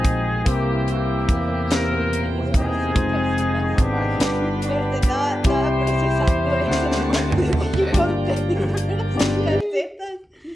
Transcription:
0.00 0.42 A#1 medium
0.00 0.42 D#3 medium
0.00 0.45 G#3 medium
0.00 0.49 G#3 medium
0.00 0.42 C4 medium
0.00 0.43 C4 medium
0.00 0.45 C4 medium
0.00 0.43 D#4 medium
0.00 0.48 D#4 medium
0.00 0.42 F4 medium
0.00 0.48 F4 medium
0.00 0.49 F#4 medium
0.00 0.47 G#4 medium
0.00 0.48 G5 medium
0.05 kick medium
0.05 closed hi-hat medium
0.45 1.25 C2 loud
0.45 1.67 C3 medium
0.45 2.92 E3 medium
0.45 1.25 A#3 medium
0.45 2.92 A#3 medium
0.45 0.89 A#3 medium
0.45 2.91 C4 medium
0.45 1.26 C4 medium
0.45 1.26 E4 medium
0.45 0.89 E4 medium
0.45 1.26 G4 medium
0.45 0.88 G4 medium
0.45 1.27 C5 medium
0.45 2.92 G5 medium
0.45 kick loud
0.45 closed hi-hat medium
0.88 2.10 A#3 medium
0.88 2.10 E4 medium
0.88 1.68 G4 medium
0.88 closed hi-hat soft
1.29 2.91 E2 medium
1.29 kick medium
1.29 closed hi-hat medium
1.70 2.51 A#3 medium
1.70 2.51 C4 medium
1.70 2.51 E4 medium
1.70 2.51 G4 medium
1.70 2.28 A#4 medium
1.70 2.52 C5 medium
1.70 snare loud
1.70 closed hi-hat medium
2.13 closed hi-hat medium
2.54 3.75 C4 medium
2.54 3.75 D#4 medium
2.54 3.75 G#4 medium
2.54 kick medium
2.54 closed hi-hat medium
2.94 3.75 F1 loud
2.94 4.20 C3 medium
2.94 4.20 D#3 medium
2.94 3.75 G#3 medium
2.94 4.20 G#3 medium
2.94 3.75 C4 medium
2.94 3.75 D#4 medium
2.94 4.19 F4 medium
2.94 3.76 F4 medium
2.94 3.76 C5 medium
2.94 kick loud
2.94 closed hi-hat medium
3.38 closed hi-hat soft
3.78 4.17 G#1 medium
3.78 4.62 B3 medium
3.78 4.62 D4 medium
3.78 4.58 G4 medium
3.78 kick medium
3.78 closed hi-hat medium
4.18 4.99 G1 medium
4.18 5.41 G2 medium
4.18 5.45 D3 medium
4.18 4.99 G3 medium
4.18 5.42 G3 medium
4.18 4.99 B3 medium
4.18 5.45 B3 medium
4.18 5.00 D4 medium
4.18 5.00 F4 medium
4.18 5.42 F4 medium
4.18 5.00 B4 medium
4.18 snare loud
4.18 closed hi-hat medium
4.62 5.42 B3 medium
4.62 5.42 D4 medium
4.62 5.42 G4 medium
4.62 closed hi-hat medium
5.02 kick medium
5.02 closed hi-hat medium
5.43 6.24 C2 medium
5.43 6.66 C3 medium
5.43 6.69 E3 medium
5.43 6.69 G3 medium
5.43 6.66 C4 medium
5.43 6.24 C4 medium
5.43 6.25 E4 medium
5.43 7.50 E4 medium
5.43 5.51 F4 medium
5.43 7.50 G4 medium
5.43 7.50 C5 medium
5.43 kick loud
5.43 closed hi-hat medium
5.47 6.26 G4 medium
5.47 6.72 G4 medium
5.87 closed hi-hat soft
6.27 6.66 E2 medium
6.27 kick medium
6.27 closed hi-hat medium
6.67 7.49 D2 medium
6.67 7.93 D3 medium
6.67 7.90 D3 medium
6.67 7.48 A3 medium
6.67 7.91 A3 medium
6.67 7.93 C4 medium
6.67 7.49 C4 medium
6.67 7.49 D4 medium
6.67 7.50 C5 medium
6.67 7.94 F#5 medium
6.67 7.50 F#5 medium
6.72 snare medium
6.92 snare medium
7.13 snare medium
7.32 mid tom medium
7.53 floor tom medium
7.74 floor tom medium
7.92 9.15 G1 medium
7.92 9.15 G2 medium
7.92 9.17 F3 medium
7.92 8.00 A3 medium
7.92 8.00 A3 soft
7.92 9.18 D4 medium
7.92 8.73 D4 medium
7.92 8.74 F4 medium
7.92 9.18 G4 medium
7.92 8.74 G4 medium
7.92 8.74 D5 medium
7.92 kick medium
7.92 closed hi-hat medium
7.98 9.21 A#3 medium
7.98 8.76 A#3 medium
8.36 closed hi-hat soft
8.77 closed hi-hat medium
9.15 9.61 G2 medium
9.15 9.61 F3 medium
9.15 9.61 B3 medium
9.15 9.61 D4 medium
9.15 9.61 F4 medium
9.15 9.61 G4 medium
9.15 9.61 D5 medium
9.19 9.61 G1 medium
9.19 9.61 D4 medium
9.19 snare loud
9.19 closed hi-hat medium

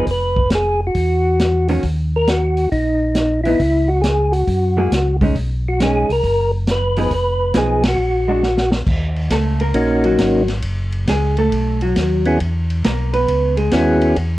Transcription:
0.07 0.91 F1 medium
0.07 kick soft
0.07 open hi-hat soft
0.11 0.50 B4 loud
0.36 kick medium
0.50 snare medium
0.50 closed hi-hat medium
0.55 0.81 G#4 medium
0.87 1.68 F#4 medium
0.95 1.79 E2 medium
0.95 kick soft
0.95 open hi-hat soft
1.39 snare medium
1.39 closed hi-hat medium
1.68 1.82 D#3 medium
1.68 1.82 A#3 medium
1.68 1.82 C#4 medium
1.68 1.82 F#4 medium
1.68 open hi-hat soft
1.83 2.67 D#2 medium
1.83 kick soft
1.83 open hi-hat soft
2.16 2.29 A#4 loud
2.27 2.69 F#4 medium
2.27 snare medium
2.27 closed hi-hat soft
2.57 open hi-hat soft
2.72 3.56 A#1 medium
2.72 3.41 D#4 medium
2.72 kick soft
2.72 open hi-hat soft
3.15 snare medium
3.15 closed hi-hat medium
3.44 3.58 E3 medium
3.44 3.59 B3 medium
3.44 3.59 D#4 medium
3.44 3.90 E4 medium
3.44 open hi-hat soft
3.60 4.44 C#2 medium
3.60 kick soft
3.60 open hi-hat soft
3.88 4.02 F#4 medium
4.01 4.33 G#4 medium
4.01 snare medium
4.01 closed hi-hat medium
4.32 5.16 F#4 medium
4.32 open hi-hat soft
4.47 4.88 F#2 medium
4.47 kick soft
4.47 open hi-hat soft
4.77 4.90 F#3 medium
4.77 4.90 A#3 medium
4.77 4.91 E4 medium
4.77 4.90 G#4 medium
4.91 5.32 C#2 medium
4.91 snare medium
4.91 closed hi-hat medium
5.21 5.34 G#3 medium
5.21 5.34 C#4 medium
5.21 5.35 D#4 medium
5.21 kick medium
5.21 open hi-hat soft
5.35 6.05 B1 medium
5.35 kick soft
5.35 open hi-hat soft
5.68 5.80 F#4 medium
5.80 6.06 G#3 medium
5.80 6.07 C#4 medium
5.80 6.07 D#4 medium
5.80 6.11 G#4 medium
5.80 snare medium
5.80 closed hi-hat medium
6.09 6.22 C2 medium
6.09 6.52 A#4 medium
6.09 open hi-hat soft
6.23 7.07 F#1 medium
6.23 kick soft
6.23 open hi-hat soft
6.67 snare medium
6.67 closed hi-hat medium
6.71 7.13 B4 medium
6.96 7.10 F3 medium
6.96 7.10 B3 medium
6.96 7.10 D#4 medium
6.96 7.11 G#4 medium
6.96 open hi-hat soft
7.11 7.52 F1 medium
7.11 7.58 B4 medium
7.11 kick soft
7.11 open hi-hat soft
7.54 7.96 B1 medium
7.54 7.82 F3 medium
7.54 7.82 B3 medium
7.54 7.82 D#4 medium
7.54 7.82 G#4 medium
7.54 7.84 G#4 medium
7.54 snare medium
7.54 closed hi-hat medium
7.83 snare medium
7.83 ride medium
7.88 8.70 F#4 medium
7.98 8.82 A#1 medium
8.28 8.41 G#3 soft
8.28 8.42 D4 medium
8.28 8.42 F#4 medium
8.43 snare soft
8.57 snare medium
8.71 snare medium
8.86 9.30 D#2 medium
8.86 kick medium
8.86 crash medium
9.16 ride soft
9.30 9.74 C#2 medium
9.30 9.60 A3 medium
9.30 9.60 A4 medium
9.30 kick soft
9.30 snare medium
9.30 hi-hat pedal medium
9.30 ride medium
9.60 10.02 A#3 medium
9.60 10.02 A#4 medium
9.60 ride soft
9.74 10.18 A#1 medium
9.74 10.43 A#3 soft
9.74 10.43 C#4 soft
9.74 10.43 D#4 soft
9.74 10.43 F#4 medium
9.74 kick soft
9.74 ride medium
10.04 10.46 F#3 medium
10.04 10.46 F#4 medium
10.04 ride soft
10.18 10.62 G#1 medium
10.18 kick soft
10.18 snare medium
10.18 hi-hat pedal medium
10.18 ride medium
10.48 snare soft
10.48 ride soft
10.62 11.06 F#1 medium
10.62 kick soft
10.62 ride medium
10.92 ride soft
11.07 11.50 C#2 medium
11.07 11.38 G#3 medium
11.07 11.37 G#4 medium
11.07 kick soft
11.07 snare medium
11.07 hi-hat pedal medium
11.07 ride medium
11.37 11.79 A3 medium
11.37 11.79 A4 medium
11.37 ride soft
11.52 11.95 B1 medium
11.52 kick soft
11.52 ride medium
11.81 12.24 F#3 soft
11.81 12.23 F#4 medium
11.81 ride soft
11.96 12.39 D#2 medium
11.96 kick soft
11.96 snare medium
11.96 hi-hat pedal soft
11.96 ride medium
12.25 12.39 B3 medium
12.25 12.39 C#4 medium
12.25 12.39 E4 soft
12.25 12.39 F#4 medium
12.25 12.39 G#4 medium
12.25 ride soft
12.40 12.83 E2 medium
12.40 kick soft
12.40 ride medium
12.70 ride soft
12.84 13.27 B1 medium
12.84 13.13 A#3 medium
12.84 13.13 A#4 medium
12.84 kick soft
12.84 snare medium
12.84 hi-hat pedal medium
12.84 ride medium
13.13 13.55 B3 medium
13.13 13.55 B4 loud
13.13 ride soft
13.28 13.71 C#2 medium
13.28 kick soft
13.28 ride medium
13.57 13.98 G#3 medium
13.57 13.99 G#4 medium
13.57 ride soft
13.72 14.15 D#2 medium
13.72 14.16 B3 medium
13.72 14.17 C#4 medium
13.72 14.17 E4 medium
13.72 14.17 F#4 medium
13.72 14.17 G#4 medium
13.72 kick soft
13.72 snare medium
13.72 hi-hat pedal soft
13.72 ride medium
14.01 ride soft
14.16 14.38 E2 medium
14.16 kick soft
14.16 ride soft

